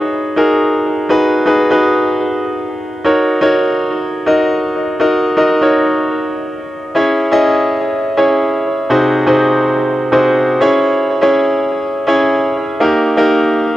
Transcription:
Already playing: D#4 F#4 G#4 B4 C#5
0.36 D#4 F#4 G#4 A#4
1.09 D#4 F#4 G#4 B4
1.46 D#4 F#4 G#4 B4
1.71 D#4 F#4 G#4 B4
3.04 D#4 F#4 A#4 C#5
3.41 D#4 F#4 A#4 C#5
4.26 D#4 F#4 A#4 D#5
5.00 D#4 F#4 A#4 D#5
5.37 D#4 F#4 A#4 D#5
5.61 D#4 F#4 A#4 C#5
6.95 C#4 E4 G#4 C#5
7.32 C#4 E4 G#4 D#5
8.17 C#4 E4 G#4 C#5
8.90 C3 D#4 F#4 G#4 C5
9.26 C3 D#4 F#4 G#4 C5
10.12 C3 D#4 F#4 G#4 C5
10.61 C#4 E4 G#4 C#5
11.21 C#4 E4 G#4 C#5
12.07 C#4 E4 G#4 C#5
12.80 A#3 D#4 G4 A#4
13.17 A#3 D#4 G4 A#4

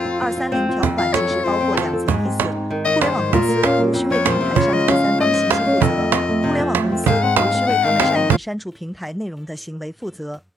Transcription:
Already playing: F2 C4 F4 A4
0.05 F4
0.22 F4
0.37 F4
0.52 C4
0.69 F4
0.83 F2, cajon bass, cajon slap
0.98 F4 F5
1.13 A4 C#5, cajon slap
1.31 F4
1.44 F2 C5
1.61 C4, cajon slap
1.73 G#4 A4
1.77 F4, cajon slap
1.93 A4
2.08 G#2 G#4, cajon bass, cajon slap
2.25 C4
2.39 D#4, cajon slap
2.55 C4
2.71 D#3
2.85 D#3 D#5, cajon slap
3.01 G2 C5, cajon slap
3.18 G#2
3.33 A#2 F4 A#4, cajon bass, cajon slap
3.49 A#3
3.63 C#4 F5, cajon slap
3.80 A#3
3.94 F2
4.10 F3 C#5
4.25 A#2 C5, cajon slap
4.41 C3
4.55 C#3 F4 C#5, cajon bass
4.72 G#3 D#5
4.88 C#4 F5, cajon slap
5.04 G#3
5.18 G#2 D#5
5.34 F3, cajon slap
5.50 G#3 F5, cajon slap
5.66 C#4
5.80 F2 A4 D#5, cajon bass
5.96 A3
6.12 C4, cajon slap
6.29 A3
6.44 C3
6.59 F3
6.75 A3, cajon slap
6.91 C4, cajon slap
7.06 G#2 G#4 F5, cajon bass
7.23 C4 F#5
7.36 D#4 F5, cajon slap
7.54 C4
7.67 G#2 F#5
7.83 D#3 F5, cajon slap
8.00 C4, cajon slap
8.15 D#4 D#5, cajon slap
8.30 A#2 F3 A#3 C#4 F4 F5, cajon bass

